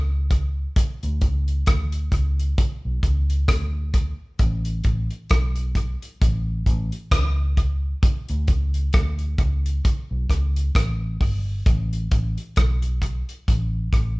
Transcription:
0.00 0.66 C#2 medium
0.31 kick loud
0.31 closed hi-hat medium
0.76 kick loud
0.76 closed hi-hat medium
1.03 1.20 D2 loud
1.03 closed hi-hat medium
1.21 1.62 C#2 medium
1.21 kick medium
1.21 closed hi-hat medium
1.48 closed hi-hat medium
1.66 2.08 D2 medium
1.66 kick loud
1.66 cross-stick loud
1.66 closed hi-hat medium
1.92 closed hi-hat medium
2.12 2.53 C#2 medium
2.12 kick medium
2.12 closed hi-hat medium
2.40 closed hi-hat medium
2.58 kick loud
2.58 closed hi-hat medium
2.85 3.02 B1 medium
3.03 3.43 C#2 medium
3.03 kick medium
3.03 closed hi-hat medium
3.30 closed hi-hat medium
3.48 4.12 D2 medium
3.48 kick loud
3.48 cross-stick loud
3.48 closed hi-hat medium
3.94 kick loud
3.94 closed hi-hat medium
4.39 4.80 A1 medium
4.39 kick loud
4.39 closed hi-hat medium
4.65 closed hi-hat medium
4.84 5.08 A1 medium
4.84 kick medium
4.84 closed hi-hat medium
5.10 closed hi-hat medium
5.29 5.94 B1 medium
5.29 kick loud
5.29 cross-stick loud
5.29 closed hi-hat medium
5.56 closed hi-hat medium
5.75 kick medium
5.75 closed hi-hat medium
6.02 closed hi-hat medium
6.22 6.62 A1 loud
6.22 kick loud
6.22 closed hi-hat medium
6.66 6.89 A1 loud
6.66 kick medium
6.66 closed hi-hat medium
6.92 closed hi-hat medium
7.11 7.92 C#2 medium
7.11 kick loud
7.11 cross-stick loud
7.11 closed hi-hat medium
7.57 kick medium
7.57 closed hi-hat medium
8.03 kick loud
8.03 closed hi-hat medium
8.29 8.47 D2 loud
8.29 closed hi-hat medium
8.48 8.89 C#2 medium
8.48 kick medium
8.48 closed hi-hat medium
8.74 closed hi-hat medium
8.93 9.34 D2 medium
8.93 kick loud
8.93 cross-stick loud
8.93 closed hi-hat medium
9.19 closed hi-hat soft
9.38 9.79 C#2 medium
9.38 kick medium
9.38 closed hi-hat medium
9.66 closed hi-hat medium
9.85 kick loud
9.85 closed hi-hat medium
10.11 10.28 B1 medium
10.30 10.70 C#2 medium
10.30 kick medium
10.30 cross-stick medium
10.30 closed hi-hat medium
10.56 closed hi-hat medium
10.75 11.16 A1 medium
10.75 kick loud
10.75 cross-stick loud
10.75 closed hi-hat loud
11.21 11.61 G1 medium
11.21 kick loud
11.21 open hi-hat medium
11.66 12.07 A1 loud
11.66 kick loud
11.66 closed hi-hat medium
11.93 closed hi-hat medium
12.11 12.35 A1 medium
12.11 kick medium
12.11 closed hi-hat medium
12.38 closed hi-hat medium
12.56 13.21 B1 medium
12.56 kick loud
12.56 cross-stick loud
12.56 closed hi-hat medium
12.82 closed hi-hat medium
13.02 kick medium
13.02 closed hi-hat medium
13.29 closed hi-hat medium
13.48 13.89 A1 medium
13.48 kick medium
13.48 closed hi-hat medium
13.93 14.16 A1 medium
13.93 kick medium
13.93 cross-stick medium
13.93 closed hi-hat medium

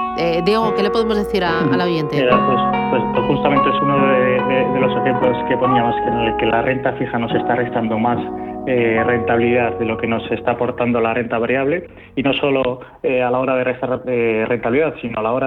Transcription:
0.00 0.63 A#3 soft
0.00 0.64 C#4 soft
0.00 1.43 F#4 medium
0.62 1.45 F#3 medium
0.62 1.45 A#3 medium
0.62 1.47 C#4 medium
1.46 2.30 F#3 medium
1.46 2.29 A#3 medium
1.46 2.33 C#4 medium
1.46 2.30 F4 medium
2.28 3.94 C#3 medium
2.28 3.96 G#3 medium
2.28 3.97 B3 medium
2.28 2.73 C#5 medium
2.33 3.98 F#4 medium
2.73 3.15 A#4 medium
3.15 3.56 B4 medium
3.56 4.38 C#5 medium
3.95 4.77 C#3 medium
3.95 4.79 G#3 medium
3.95 4.80 B3 medium
3.95 4.81 F#4 medium
4.39 5.14 B4 medium
4.78 5.20 C#3 soft
4.78 5.21 G#3 medium
4.78 5.20 B3 medium
4.78 5.20 F#4 medium
5.15 5.21 B4 medium
5.21 6.05 G#2 soft
5.21 6.06 F#3 medium
5.21 6.04 B3 medium
5.21 6.02 D#4 medium
5.21 5.60 A#4 medium
5.64 7.46 G#4 medium
6.04 7.30 F#3 soft
6.04 7.30 B3 soft
6.04 7.29 D#4 soft
7.28 8.12 G#2 medium
7.28 8.13 F#3 medium
7.28 8.13 B3 medium
7.28 8.14 D#4 medium
7.46 8.51 F#4 medium
8.13 8.92 G#2 medium
8.13 11.64 F#3 medium
8.13 8.97 B3 medium
8.13 8.98 D#4 medium
8.93 12.63 F#2 medium
8.97 12.64 F#4 medium
9.02 12.73 A#3 medium
9.07 12.77 C#4 medium

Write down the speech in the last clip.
Eh, Diego, ¿qué le podemos decir a, al oyente? Pues, pues, pues, justamente es uno de, los ejemplos que poníamos, que en el que la renta fija nos está restando más eh, rentabilidad de lo que nos está aportando la renta variable y no solo eh, a la hora de restar eh, rentabilidad, sino a la hora